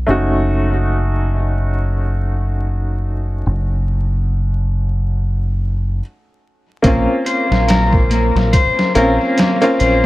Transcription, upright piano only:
0.06 5.99 A3 medium
0.06 5.99 C#4 medium
0.06 6.00 D#4 medium
0.06 6.01 F#4 medium
6.82 8.90 A#3 medium
6.82 8.91 C4 medium
6.82 8.92 C#4 medium
6.87 8.92 F4 medium
8.95 9.56 A#3 medium
8.95 9.56 C4 medium
8.95 9.57 C#4 medium
8.95 9.57 F4 loud
9.61 10.06 A#3 medium
9.61 10.06 C4 medium
9.61 10.06 C#4 medium
9.61 10.06 F4 loud

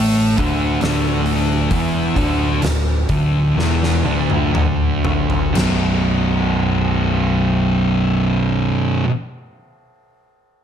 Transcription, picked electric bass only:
0.00 0.34 A1 medium
0.38 0.79 D1 loud
0.82 1.67 D1 medium
1.71 2.14 E1 medium
2.16 2.59 D1 medium
2.63 3.06 D1 medium
3.09 3.54 D1 medium
3.57 4.02 E1 medium
4.06 4.51 D1 medium
4.54 5.01 D1 medium
5.04 5.52 D1 medium
5.55 8.70 B0 medium

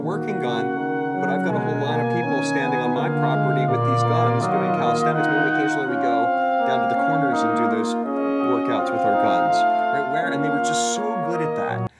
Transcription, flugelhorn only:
0.04 0.73 F#4 medium
0.77 2.21 A#4 medium
2.23 2.98 D#4 medium
2.96 5.86 F4 medium
5.87 6.33 F4 medium
6.59 6.93 A#3 loud
6.96 7.31 C#4 medium
7.32 7.67 D#4 loud
7.68 8.04 F4 medium
8.05 8.42 G#4 medium
8.41 8.76 F#4 medium
8.77 9.12 F4 medium
9.13 9.48 D#4 medium
9.49 9.85 F4 medium
9.86 10.23 F4 medium
10.22 10.58 C#4 medium
10.58 10.95 F4 medium
10.95 11.68 A#4 medium
11.69 11.87 C#5 medium

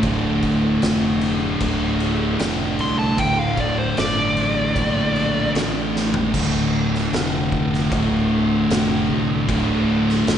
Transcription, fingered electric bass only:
0.03 0.78 D1 loud
0.82 1.57 F1 medium
1.60 2.36 D1 medium
2.40 2.77 F1 medium
2.79 3.17 C2 medium
3.18 3.93 D1 loud
3.98 4.35 G1 medium
4.37 4.74 A1 medium
4.76 5.51 A#1 medium
5.55 6.30 A1 medium
6.34 7.09 D1 loud
7.13 7.87 F1 medium
7.92 8.66 D1 loud
8.70 9.07 F1 loud
9.09 9.47 C2 medium
9.49 10.23 D1 loud
10.27 10.37 G1 loud

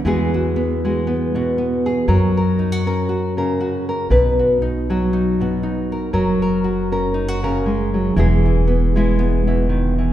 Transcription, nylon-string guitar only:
0.05 2.05 E3 medium
0.05 0.83 G#3 soft
0.05 0.55 B3 medium
0.05 0.34 F#4 soft
0.05 1.85 G#4 medium
0.34 0.85 F#4 soft
0.56 1.06 B3 soft
0.85 2.05 G#3 soft
0.85 1.35 F#4 medium
1.07 1.57 B3 soft
1.35 2.05 B2 soft
1.35 2.59 F#4 medium
1.58 2.08 B3 soft
1.86 2.08 G#4 soft
2.08 4.89 F#3 medium
2.08 2.36 A#4 medium
2.37 2.86 A#4 medium
2.59 2.72 D#4 soft
2.72 3.08 F#4 soft
2.86 4.08 C#4 soft
2.86 3.37 A#4 medium
3.09 3.60 F#4 soft
3.37 4.10 C#3 soft
3.37 3.88 A#4 soft
3.61 4.39 F#4 soft
3.89 4.08 A#4 soft
4.11 5.39 B2 medium
4.11 5.92 B4 medium
4.39 4.90 F#4 soft
4.62 5.12 D#4 medium
4.90 6.12 F#3 medium
4.90 5.40 F#4 soft
5.13 5.62 D#4 soft
5.40 6.11 B2 soft
5.40 6.11 F#4 soft
5.63 6.11 D#4 soft
5.92 6.11 A#4 soft
6.13 7.65 F#3 medium
6.13 6.41 A#4 medium
6.42 6.91 A#4 medium
6.64 7.14 F#4 soft
6.92 8.13 C#4 medium
6.92 7.43 A#4 medium
7.14 7.28 D#4 soft
7.28 8.16 F#4 soft
7.43 8.16 C#3 soft
7.43 8.14 A#4 medium
7.66 7.93 G#3 medium
7.94 8.16 F#3 soft
8.16 9.69 E3 medium
8.16 8.95 G#3 soft
8.16 8.66 B3 medium
8.16 8.44 E4 soft
8.16 10.13 G#4 medium
8.46 8.96 E4 soft
8.67 9.18 B3 soft
8.96 10.13 G#3 medium
8.96 9.46 E4 soft
9.19 10.13 B3 medium
9.47 10.13 B2 soft
9.47 10.13 E4 soft
9.69 9.98 D#3 medium
9.98 10.13 E3 soft

